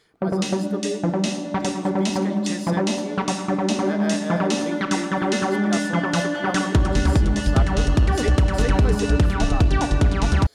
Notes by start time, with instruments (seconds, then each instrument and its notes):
0.22 acid bass G3, synth texture D4
0.32 acid bass G3
0.42 acid bass B3, open hi-hat
0.52 acid bass G3
0.62 acid bass G#3
0.83 acid bass G3, open hi-hat
1.03 acid bass F3
1.14 acid bass G3
1.24 acid bass B3, open hi-hat
1.54 acid bass G3
1.65 acid bass G3, open hi-hat
1.85 acid bass G3
1.95 acid bass G3
2.05 acid bass B3, open hi-hat
2.16 acid bass G3
2.26 acid bass G#3
2.46 acid bass G3, open hi-hat
2.67 acid bass F3
2.77 acid bass G3
2.87 acid bass B3, open hi-hat
3.18 acid bass G3
3.28 acid bass G3, open hi-hat
3.48 acid bass G3
3.58 acid bass G3
3.69 acid bass B3, open hi-hat
3.79 acid bass G3
3.89 acid bass G#3
4.09 acid bass G3, open hi-hat
4.30 acid bass F3
4.40 acid bass G3
4.50 acid bass B3, open hi-hat
4.81 acid bass G3
4.91 acid bass G3, open hi-hat
5.11 acid bass G3
5.22 acid bass G3
5.32 acid bass B3, open hi-hat
5.42 acid bass G3
5.52 acid bass G#3
5.73 acid bass G3, open hi-hat
5.93 acid bass F3
6.03 acid bass G3
6.13 acid bass F3, open hi-hat
6.44 acid bass G3
6.54 acid bass G3, open hi-hat
6.75 acid bass G3, kick, closed hi-hat
6.85 acid bass G3, closed hi-hat
6.95 analog synth bass G1, acid bass B3, open hi-hat
7.05 analog synth bass D2, acid bass G3, closed hi-hat
7.16 acid bass G#3, kick, closed hi-hat
7.26 analog synth bass G#1, closed hi-hat
7.36 acid bass G3, open hi-hat
7.46 analog synth bass G#1, closed hi-hat
7.56 acid bass F3, kick, closed hi-hat
7.67 acid bass G3, closed hi-hat
7.77 analog synth bass G1, acid bass B3, open hi-hat
7.87 analog synth bass G1, closed hi-hat
7.97 kick, closed hi-hat
8.07 analog synth bass C2, acid bass G4, closed hi-hat
8.18 acid bass G3, open hi-hat
8.28 analog synth bass C2, closed hi-hat
8.38 acid bass G3, kick, closed hi-hat
8.48 acid bass G3, closed hi-hat
8.58 analog synth bass G1, acid bass B3, open hi-hat
8.69 analog synth bass G1, acid bass G3, closed hi-hat
8.79 acid bass G#3, kick, closed hi-hat
8.89 analog synth bass B1, closed hi-hat
8.99 acid bass G3, open hi-hat
9.09 analog synth bass B1, closed hi-hat
9.20 acid bass F3, kick, closed hi-hat
9.30 acid bass G3, closed hi-hat
9.40 analog synth bass D1, acid bass B3, open hi-hat
9.50 analog synth bass D1, closed hi-hat
9.60 kick, closed hi-hat
9.71 analog synth bass G1, acid bass G4, closed hi-hat
9.81 acid bass G3, open hi-hat
9.91 analog synth bass G1, closed hi-hat
10.01 acid bass G3, kick, closed hi-hat
10.11 acid bass G3, closed hi-hat
10.22 analog synth bass G1, acid bass B3, open hi-hat
10.32 analog synth bass D2, acid bass G3, closed hi-hat
10.42 acid bass G#3, kick, closed hi-hat